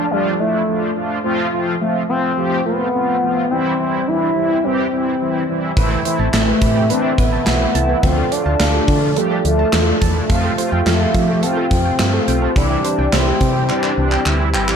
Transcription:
Already playing: D4
0.11 F3 G3 A3 D4 F4
0.39 F3 A3 D4 E4
0.67 F3 A3 D4 F4
0.96 F3 A3 D4 F4
1.24 F3 A3 C4 F4
1.52 F3 A3 C4 F4
1.81 F3 A3 C4 F4
2.09 F3 A3 C4 F4
2.37 F3 A3 C4 G4
2.65 F3 A3 B3 C4 F4
2.94 F3 A3 C4 F4
3.22 F3 A3 C4 F4
3.50 E3 G3 C4 E4
3.79 E3 G3 C4 E4
4.07 E3 G3 C4 D4 E4
4.35 E3 G3 C4 E4
4.64 E3 G3 C4 G4
4.92 E3 G3 C4 E4
5.20 E3 G3 C4 E4
5.49 E3 G3 C4 E4
5.77 A1 E3 A3 C4 E4 A4 B4 E5, kick, closed hi-hat
5.91 B4
6.05 E3 A3 C4 E4 C5, closed hi-hat
6.19 A1 A5
6.33 A1 E3 A3 C4 E4 E5, snare, clap, closed hi-hat
6.48 B4
6.61 A2 E3 A3 C4 G4 B4, kick, closed hi-hat
6.76 B4
6.90 E3 A3 C4 D4 B4, closed hi-hat
7.04 B4
7.18 A1 E3 A3 B3 C4 E4, kick, closed hi-hat
7.33 A5
7.46 B1 E3 A3 C4 E4, snare, clap, closed hi-hat
7.61 B4
7.75 C2 E3 A3 C4 E4 A5, closed hi-hat
7.89 B4
8.03 D2 D3 F3 A3 C4 D4 F4 A4, kick, closed hi-hat
8.18 A4
8.31 F3 A3 D4 F4 D5, closed hi-hat
8.46 D2 A5
8.60 D2 F3 A3 D4 G4 F5, snare, clap, closed hi-hat
8.74 A4
8.88 D3 F3 A3 D4 F4 A4, kick, open hi-hat
9.02 A4
9.16 F3 G3 A3 D4 G4 A4, closed hi-hat
9.31 A4
9.45 D2 F3 A3 D4 F4, closed hi-hat
9.59 A5
9.73 E2 F3 A3 D4 F4, snare, clap, closed hi-hat
9.87 A4
10.01 E2 F3 A3 D4 E4 A5, kick, closed hi-hat
10.15 A4
10.30 F2 F3 A3 C4 F4 G4 A4 F5, kick, closed hi-hat
10.44 A4
10.58 F3 A3 C4 F4 C5, closed hi-hat
10.72 F2 G5
10.86 F2 F3 A3 C4 F4 F5, snare, clap, closed hi-hat
11.01 A4
11.14 F3 A3 C4 G4 A4, kick, closed hi-hat
11.29 A4
11.43 F3 A3 C4 F4 A4, closed hi-hat
11.57 A4
11.71 F2 F3 A3 C4 F4, kick, closed hi-hat
11.85 G5
11.99 G2 F3 A3 C4 F4, snare, clap, closed hi-hat
12.14 A4
12.28 B1 F3 A3 C4 F4 G5, closed hi-hat
12.42 A4
12.56 C2 C3 E3 G3 C4 D4 E4 G4, kick, closed hi-hat
12.70 G4
12.84 E3 G3 C4 D4 C5, closed hi-hat
12.99 C2 G5
13.13 C2 E3 G3 C4 E4 E5, snare, clap, closed hi-hat
13.27 G4
13.41 C3 E3 G3 C4 G4, kick, closed hi-hat
13.55 G4
13.69 E3 G3 C4 D4 G4, clap
13.83 G4, clap
13.98 C2 E3 G3 C4 D4
14.12 G5, clap
14.26 D2 E3 G3 C4 E4, clap
14.40 G4
14.54 G1 E3 G3 C4 E4 G5, clap
14.68 G4, clap

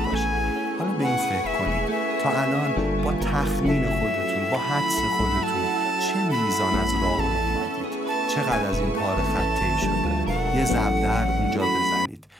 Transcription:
Already playing: A3 B3 C#4 E4 G#4 B4 G#5 C#6
0.04 B5
0.12 A1 A3 G#5
0.34 G#4
0.56 C#4
0.78 G#4
1.00 B4 F#5
1.22 G#4
1.44 E1 B4 E5
1.66 E1 G#4
1.88 A3 E5
2.10 G#4
2.32 C#4
2.54 G#4
2.76 G1 G3 A#3 D4 F4 A4
2.98 F4
3.20 G1 A#4
3.43 F4
3.62 F#1 F#3 A3 C#4 A4 F#5 E6
3.66 E4 A4 E5
3.87 E4
4.09 C#4
4.31 E4
4.53 A4 B5
4.75 E4
4.97 B1 A4
5.19 B1 E4
5.41 F#3 A5
5.63 E4
5.85 C#4
6.07 E4
6.29 A4 B5
6.51 E4
6.71 A1 A3 B3 C#4 B4 E5 C#6
6.76 E4 A4
6.95 G#4
7.18 A1 A3 A5
7.62 C#4
7.84 G#4
8.06 B4 A5
8.28 G#4
8.50 E1 B4 G#5
8.72 E1 G#4
8.94 A3 A5
9.16 G#1
9.38 A1 C#4
9.60 G#1
9.82 G1 F3 G3 A#3 D4 A4
10.04 D2 F4
10.26 E1 A#4 F#5
10.68 A1 F#3 A3 B3 C#4 B4 F#5 C#6
10.73 E4 A4
11.15 C#4
11.59 F#4 B5

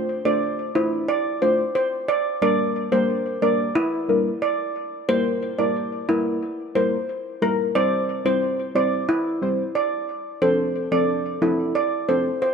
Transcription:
Already playing: A3 D4 F4 C5
0.25 A3 D4 F4 C5 D5
0.75 A3 D4 E4 F4 C5
1.08 D5
1.42 A3 D4 F4 C5
1.75 C5
2.08 D5
2.42 G3 A#3 D4 A#4 D5
2.92 G3 A#3 D4 A#4 C5
3.42 G3 A#3 D4 A#4 D5
3.75 E4
4.09 G3 A#3 D4 A#4
4.42 D5
5.09 G3 A#3 E4 A#4 C5
5.59 G3 A#3 E4 A#4 D5
6.09 G3 A#3 E4 A#4
6.75 G3 A#3 E4 A#4 C5
7.42 G3 A#3 E4 A#4
7.75 G3 C4 E4 C5 D5
8.25 G3 C4 E4 C5
8.75 G3 C4 E4 C5 D5
9.09 E4
9.42 G3 C4 E4 C5
9.75 D5
10.42 F3 C4 D4 A4 C5
10.92 F3 C4 D4 A4 D5
11.42 F3 C4 D4 E4 A4
11.75 D5
12.08 F3 C4 D4 A4 C5
12.42 C5

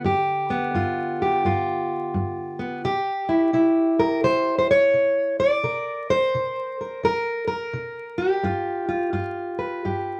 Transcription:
Already playing: D3
0.04 G2 G4
0.50 B3
0.74 G2 F4
1.22 G4
1.45 G2 F4
2.14 G2
2.59 B3
2.85 C3 G4
3.29 E4
3.53 C3 E4
3.99 A#4
4.24 C3 C5
4.58 C5
4.71 C#5
4.94 C3
5.40 D5
5.63 C3 A#4
6.10 C5
6.35 C3
6.81 A#4
7.03 C3 A#4
7.48 A#4
7.73 C3
8.18 G4
8.43 G2 F4
8.89 F4
9.13 G2 F4
9.59 B4
9.85 G2 G4

